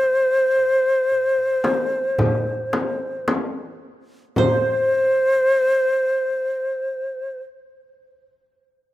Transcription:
Already playing: C5
0.03 darbuka ka
0.59 darbuka ka
1.12 darbuka ka
1.39 darbuka ka
1.64 darbuka tek, frame drum
2.18 darbuka dum, frame drum
2.73 darbuka tek, frame drum
3.28 darbuka tek, frame drum
4.36 C5, frame drum, darbuka dum

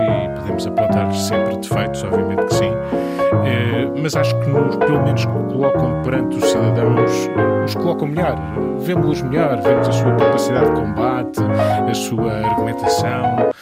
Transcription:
0.08 C#2 D#5
0.48 F#3 A#3 E4
0.78 E5
0.89 G2 G3
1.30 G3 A#3 E4 C#5
1.71 C#2 C#5
2.10 G3 A#3 E4 A#4
2.38 B4
2.50 C#2 F3 C#5
2.92 F3 B3 C#4
3.19 C#5
3.31 G#1 G#2
3.71 F3 B3 C#4
4.13 A#1 C#5
4.53 F#3 G#3 A#3 D4 A#4
4.81 B4
4.94 F#1 A#2 C#5
5.34 F#3 G#3 A#3 D4
5.63 C#5
5.74 D#2 D#3
6.14 F#3 C#4 D#4
6.42 C#4 F#4 A#4 C#5
6.55 A#1
6.82 A#3 D#4 F#4 A#4
6.95 F#3 C#4 D#4 F#4 A#4 C#5
7.35 G#2 C4 F#4 G#4 C5
7.75 G#3 C4 F#4
8.17 D#2
8.56 G#3 C4 F#4
8.96 C#2 F3
9.36 B3 C#4 F4
9.65 C#4 G#4 A#4 C#5
9.76 A#1
10.05 A#3 D4 F#4 A#4
10.16 G#3 A#3 D4 F#4
10.20 C#4 G#4 A#4 C#5
10.56 D#2
10.61 A#3 D#4 F#4 A#4
10.97 C#4 D#4 F#4
11.37 G#2 C4
11.49 C#5
11.59 D#5
11.70 F#5
11.77 G#3 C4 F#4
12.18 C#2
12.44 F5 A#5
12.58 B3 C#4 F4
12.84 B4 F5 G#5
12.98 G#1
13.24 F#5
13.38 B3 C#4 F4 G#4 B4 D#5

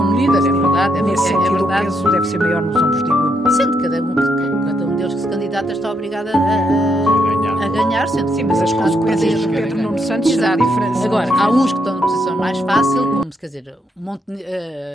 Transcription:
Already playing: F#2 B5
0.27 C#3 D6
0.63 F#3 C#6
0.99 A3
1.18 B5
1.33 F#3 C#6
2.04 G#2 E6
2.40 G#3 F#6
2.75 B3 E6
3.10 D4 D6
3.45 B3 E6
4.17 C#3 F6
4.52 G#3
4.87 F4
5.24 G#4
5.60 F4
6.34 F#2 A5
6.69 C#3
7.06 A3 C#6
7.77 C#4 B5
8.13 C#3
8.50 A2 A5
8.85 E3
9.20 A3
9.90 C#4
10.25 E3
10.60 B2 B5
10.95 F#3
11.30 C#4 C#6
12.02 F#4 B5
12.39 F#3
12.73 C#3 C#6
13.11 G#3

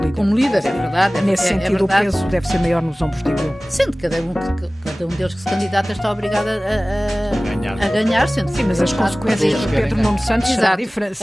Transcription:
0.03 D#2, brush sweep
0.41 G#5, snare, hi-hat pedal
0.64 A#3 C#4 F4 F#4 F5, muted upright bass stroke, snare
0.77 A#1 F#5, brush sweep
1.01 A#4, snare
1.14 C#5, snare, hi-hat pedal
1.38 F5, muted upright bass stroke, snare
1.51 B1 D#5, brush sweep
1.89 snare, hi-hat pedal
2.12 F#2 A3 C#4 D#4 F#4
2.26 F#1, brush sweep
2.45 F5
2.49 F#5, snare, ride
2.62 B1, hi-hat pedal
3.00 A#1 F5, brush sweep
3.25 G#3 C#4 D4 F4 D#5
3.37 C#5, snare, hi-hat pedal
3.60 B1, snare
3.73 F1, brush sweep
4.11 snare, hi-hat pedal
4.35 F#3 A#3 C#4 F#4
4.48 D#2, brush sweep
4.86 snare, hi-hat pedal
5.09 C#2, snare
5.22 F#2, brush sweep
5.46 F#5, snare, ride
5.59 hi-hat pedal
5.83 snare
5.96 A#1 F5, brush sweep
6.23 D#5
6.34 C#5, snare, hi-hat pedal
6.70 F1, brush sweep
7.08 snare, hi-hat pedal
7.31 D#2 F#3 A#3 C#4 F4, snare
7.44 A#1, brush sweep, snare
7.81 F2 D#5, snare, hi-hat pedal
8.05 C5, snare
8.18 C#2 C#5, brush sweep, snare
8.46 F4
8.54 A#1, snare, hi-hat pedal
8.59 A#4
8.79 F#3 B3 C#4 D#4 B4
8.91 G#1, brush sweep, snare
9.28 B1, snare, hi-hat pedal
9.52 F#3 A#3 B3 D#4, snare
9.65 G#1, brush sweep, snare
10.02 B1 G#5, snare, hi-hat pedal
10.27 F5
10.39 D#2, brush sweep, snare
10.43 F#5
10.62 muted upright bass stroke

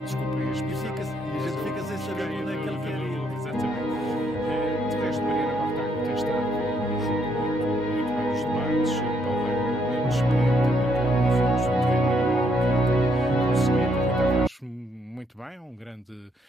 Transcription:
Already playing: G2 G3 D#4 G4 C5 D#5 G5
0.09 C2 C3 D#4 G4 C5
0.40 G2 D#4
0.68 G4 C5
0.97 D#5
1.26 G4 G5
1.54 D#4 D#5
1.82 G2 G3
2.09 D#4
2.13 D#4
2.38 G4 C5
2.66 D#5
2.95 G4 G5
3.22 D#4 D#5
3.51 G#1 G#2 B3 G#4 A#4
3.72 D#4 A#4 B4
3.78 B3 D#4
3.93 B3 G#4 A#4
4.07 A#4 B4
4.15 D#4 A#4 B4
4.34 G#1 G#2 B3 G#4 A#4 B4 D#5
4.55 D#4 A#4 B4
4.62 A#4 G#5
4.76 B3 G#4 A#4
4.88 B3 D#5
4.95 D#4 A#4 B4
5.14 G#1 G#2 D#3 B3 G#4 A#4
5.36 D#4 A#4 B4
5.42 B3 D#4
5.56 B3 G#4 A#4
5.71 A#4 B4
5.77 D#4 A#4 B4
5.97 G#1 G#2 B3 G#4 A#4 B4 D#5
6.19 D#4 A#4 B4
6.25 A#4 G#5
6.39 B3 G#4 A#4
6.52 B3 D#5
6.59 D#4 A#4 B4
6.79 G#1 G#2 B3 G#4 A#4
7.00 D#4 A#4 B4
7.06 D#3 D#4
7.21 B3 G#4 A#4
7.34 A#4 B4
7.42 D#4 A#4 B4
7.60 G#1 G#2 B3 G#4 A#4 B4 D#5
7.81 D#4 A#4 B4
7.87 A#4 G#5
8.03 B3 G#4 A#4
8.15 B3 D#5
8.23 D#4 A#4 B4
8.41 G#1 G#2 D#3 B3 G#4 A#4
8.64 D#4 A#4 B4
8.70 B3 D#4
8.84 B3 G#4 A#4
8.97 A#4 B4
9.05 D#4 A#4 B4
9.23 G#1 G#2 B3 G#4 A#4 B4 D#5
9.45 D#4 A#4 B4
9.52 A#4 G#5
9.65 B3 G#4 A#4
9.77 B3 D#5
9.87 D#4 A#4 B4
10.03 B1 B2 C#4
10.08 F#4 B4
10.27 C#4 D#4 C#5
10.33 D#4
10.47 C#4 F#4 B4
10.57 F#4 C#5
10.66 C#4 D#4 C#5
10.83 B1 B2 C#4 B4 C#5
10.87 F#4 D#5
11.06 C#4 D#4 C#5
11.12 F#4 F#5
11.27 C#4 F#4 B4
11.39 C#4 D#5
11.46 C#4 D#4 C#5
11.66 B1 F#2 B2 F#3 C#4 F#4 B4
11.88 C#4 D#4 C#5
11.95 C#4 D#4
12.08 C#4 F#4 B4
12.21 F#4 C#5
12.28 C#4 D#4 C#5
12.49 B1 B2 C#4 F#4 B4 C#5 D#5
12.69 C#4 D#4 C#5
12.76 F#4 F#5
12.89 C#4 F#4 B4
13.02 C#4 D#5
13.09 C#4 D#4 C#5
13.29 B1 B2 C#4 F#4 B4
13.50 C#4 D#4 C#5
13.56 F#2 D#4
13.69 F#4 B4
13.73 C#4
13.84 F#4 C#5
13.89 C#4 C#5
13.93 D#4
14.09 B1 B2 C#4 F#4 B4 C#5 D#5
14.31 C#4 D#4 C#5
14.37 F#4 F#5

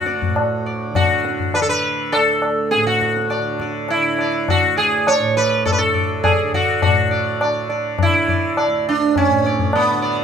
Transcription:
Already playing: D2 A2 D3 F#4
0.06 D5, tabla te
0.22 tabla ge
0.27 A2
0.36 tabla na
0.66 D5
0.91 D3
0.95 F#4, tabla na, tabla ge
1.25 tabla te
1.40 tabla ge
1.52 D3 B4, tabla na
1.62 A4
1.69 B4
2.12 D2 A4, tabla na
2.42 tabla na
2.71 G#4, tabla te
2.75 A2
2.87 F#4, tabla te
3.01 tabla ke
3.17 tabla te
3.30 D5, tabla na
3.39 D3
3.60 D5, tabla ke
3.89 E4, tabla na
3.97 D3
4.18 D5, tabla na
4.48 F#4, tabla na, tabla ge
4.58 D2
4.76 G#4 D5
5.07 C#5 D5, tabla na
5.20 A2
5.36 B4 D5, tabla na
5.66 A4, tabla na, tabla ge
5.72 B4
5.78 D3 A4
5.94 D5, tabla ge
6.24 G#4 D5, tabla na, tabla ge
6.44 D3
6.53 F#4 D5, tabla ge
6.82 A2 F#4, tabla na, tabla ge
7.11 D5
7.41 D3 D5, tabla na
7.69 D5, tabla na
7.99 D3 E4, tabla na, tabla ge
8.28 D5, tabla ge
8.57 D5, tabla na
8.66 D2
8.89 D4
9.16 C#4, tabla na, tabla ge
9.28 A2
9.45 D5, tabla te
9.59 tabla ge
9.73 B3, tabla na
9.89 D3
10.02 D5

